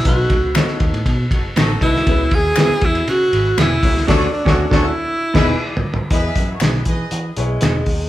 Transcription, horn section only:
X:1
M:4/4
L:1/16
Q:1/4=119
K:E
V:1 name="Horn section"
z8 z2 [DFA] z [DFA]3 z | z8 z2 [EGB] z [EGB]3 z | [FAc]2 z [FAc]2 [FAc]2 z3 [EGB]2 z4 | [EGB]3 [FAc] [EGB]2 [GBd]4 z6 |]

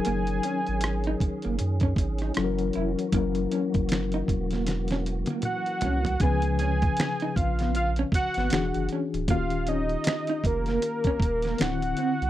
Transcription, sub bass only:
X:1
M:4/4
L:1/16
Q:"Swing 16ths" 1/4=78
K:F#
V:1 name="Sub bass" clef=bass
F,,,2 z G,,,3 F,,, F,,, F,,2 G,,,2 F,,,2 E,,, z | F,,,2 z F,,,3 =E,,,4- E,,, z3 ^B,,,2 | C,,4 z2 A,,,4 G,,, G,,, =E,,, F,,, z =D,,, | D,,,4 z2 E,,,2 z2 D,,,2 =D,,,2 z =C,, |]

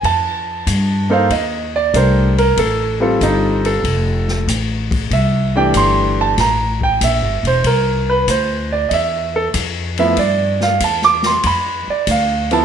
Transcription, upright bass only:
X:1
M:4/4
L:1/8
Q:"Swing" 1/4=95
K:Cmix
V:1 name="Upright bass" clef=bass
F,,2 G,,2 _E,,2 C,,2 | A,,,2 G,,,2 F,,,2 A,,,2 | C,,2 G,,,2 A,,,2 (3B,,, G,,, E,,, | C,,2 D,,2 E,,2 F,,2 |
G,,2 E,,2 F,, z D,,2 |]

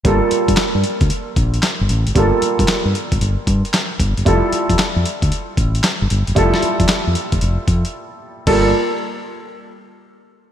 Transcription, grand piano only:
X:1
M:4/4
L:1/8
Q:"Swing 16ths" 1/4=114
K:Gdor
V:1 name="Grand piano"
[G,B,FA]8 | [G,B,FA]8 | [G,EFA]8 | [G,EFA]8 |
[G,B,FA] z6 z |]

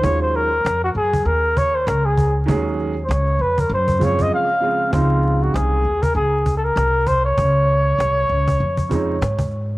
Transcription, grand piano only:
X:1
M:4/4
L:1/8
Q:"Swing 16ths" 1/4=98
K:Db
V:1 name="Grand piano" clef=bass
[E,G,A,DF] z6 z | [E,G,A,DA] z4 [D,F,A,CF] z [D,F,A,CF] | [D,F,A,CE]3 z4 z | z4 z [D,F,A,CE] z2 |]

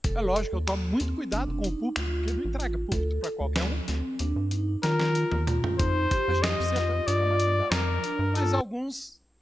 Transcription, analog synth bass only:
X:1
M:9/8
L:1/16
Q:3/8=63
K:Fmix
V:1 name="Analog synth bass" clef=bass
F,,,3 E,,3 E,, z G,,, F,,,2 z D,,3 A,,,3 | D,,2 z D,,3 D,, z E,, G,,3 E,3 E,,2 z | F,,2 z F,,2 F,,3 G,,4 F,,2 z G,,3 |]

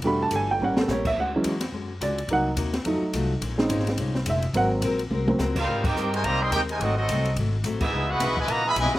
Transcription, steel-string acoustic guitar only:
X:1
M:4/4
L:1/8
Q:"Swing" 1/4=213
K:Abmix
V:1 name="Steel-string acoustic guitar"
[=E,=D=G=A] z [E,DGA] z [=A,^CGB] z [A,CGB] z | [=D,^G,^C^F] z [D,G,CF] z [D,G,CF] z [D,G,CF] z | [C,B,EG] z [C,B,EG] z [F,=A,EG] z [F,A,EG] z | [B,,A,DE] z [B,,A,DE] z [B,,A,DE] z [B,,A,DE] z |
[A,CGB] z [A,CGB] z [A,CGB] z [A,CGB] z | [K:Dblyd] [A,CGB] z [A,CGB] z [A,CGB] z [A,CGB] z | [A,,_G,=A,C] z [_A,,G,=A,C] z [_A,,G,=A,C] z [_A,,G,=A,C] z | [D,_F,_CE] z [D,F,CE] z [D,F,CE] z [D,F,CE] z |]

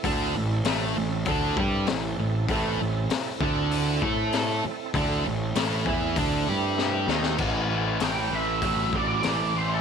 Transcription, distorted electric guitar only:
X:1
M:4/4
L:1/8
Q:1/4=98
K:Am
V:1 name="Distorted electric guitar" clef=bass
[D,D] A,, [A,,A,] A,, [D,D] [G,G] A,, A,, | [A,,A,] A,, z [D,D]2 [A,A]2 z | [D,D] A,, [A,,A,] [E,E] [D,D] [G,G]2 [^D,^D] | [A,,E,] [A,,E,] [A,,E,] [A,,E,] [A,,^F,] [A,,F,] [A,,E,] [A,,E,] |]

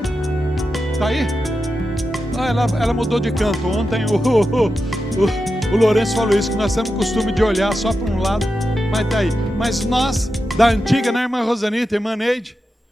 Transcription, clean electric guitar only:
X:1
M:4/4
L:1/8
Q:1/4=86
K:Ador
V:1 name="Clean electric guitar"
F2 B A E4- | E6 z F | A G3 F E3 | G A4 z2 G |]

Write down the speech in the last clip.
Está aí? Ah, ela, ela mudou de canto. Ontem o, o, o, o Lourenço falou isso, que nós temos costume de olhar só para um lado, mas está aí. Mas nós, da antiga, né, irmã Rosanita, irmã Neide,